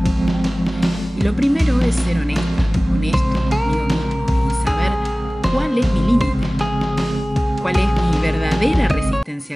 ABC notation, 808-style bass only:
X:1
M:4/4
L:1/16
Q:"Swing 16ths" 1/4=78
K:Bbm
V:1 name="808-style bass" clef=bass
A,,,6 B,,,2 B,,,4- B,,, A,,,3 | B,,,6 B,,,6 F,,, z A,,,2- | A,,,6 B,,,2 B,,,4- B,,, A,,,3 |]